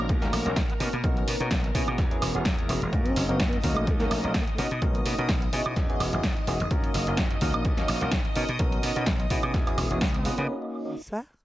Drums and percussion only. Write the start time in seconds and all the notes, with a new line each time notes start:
0.09 kick, closed hi-hat
0.22 snare, closed hi-hat
0.33 open hi-hat, high woodblock
0.46 closed hi-hat
0.56 kick, snare, closed hi-hat
0.70 closed hi-hat
0.80 open hi-hat
0.93 closed hi-hat
1.04 kick, closed hi-hat
1.17 closed hi-hat
1.28 open hi-hat
1.41 closed hi-hat
1.51 kick, snare, closed hi-hat
1.64 closed hi-hat
1.75 kick, open hi-hat
1.88 closed hi-hat, high woodblock
1.98 kick, snare, closed hi-hat
2.11 closed hi-hat
2.22 open hi-hat, high woodblock
2.45 kick, snare, closed hi-hat
2.59 closed hi-hat
2.69 open hi-hat
2.82 closed hi-hat
2.93 kick, closed hi-hat
3.06 closed hi-hat
3.16 open hi-hat
3.29 closed hi-hat
3.40 kick, snare, closed hi-hat
3.53 closed hi-hat
3.64 kick, open hi-hat
3.77 high woodblock
3.87 kick, closed hi-hat
4.00 snare, closed hi-hat
4.11 open hi-hat, high woodblock
4.24 closed hi-hat
4.34 kick, snare, closed hi-hat
4.47 closed hi-hat
4.58 open hi-hat
4.71 closed hi-hat
4.82 kick, closed hi-hat
4.95 closed hi-hat
5.06 open hi-hat
5.19 closed hi-hat
5.29 kick, snare, closed hi-hat
5.42 closed hi-hat
5.53 open hi-hat
5.66 closed hi-hat, high woodblock
5.76 kick, snare, closed hi-hat
5.90 closed hi-hat
6.00 open hi-hat, high woodblock
6.13 closed hi-hat
6.23 kick, snare, closed hi-hat
6.37 closed hi-hat
6.47 open hi-hat
6.60 closed hi-hat
6.71 kick, closed hi-hat
6.84 closed hi-hat
6.94 open hi-hat
7.07 closed hi-hat
7.17 kick, snare, closed hi-hat
7.31 closed hi-hat
7.41 kick, open hi-hat
7.54 closed hi-hat, high woodblock
7.65 kick, closed hi-hat
7.77 snare, closed hi-hat
7.88 open hi-hat, high woodblock
8.01 closed hi-hat
8.11 kick, snare, closed hi-hat
8.25 closed hi-hat
8.36 open hi-hat
8.49 closed hi-hat
8.59 kick, closed hi-hat
8.72 closed hi-hat
8.83 open hi-hat
8.96 closed hi-hat
9.06 kick, snare, closed hi-hat
9.20 closed hi-hat
9.30 kick, open hi-hat
9.43 closed hi-hat, high woodblock
9.54 kick, snare, closed hi-hat
9.67 closed hi-hat, high woodblock
9.78 kick, open hi-hat, high woodblock
9.91 closed hi-hat
10.01 kick, snare, closed hi-hat
10.14 closed hi-hat
10.25 open hi-hat
10.38 closed hi-hat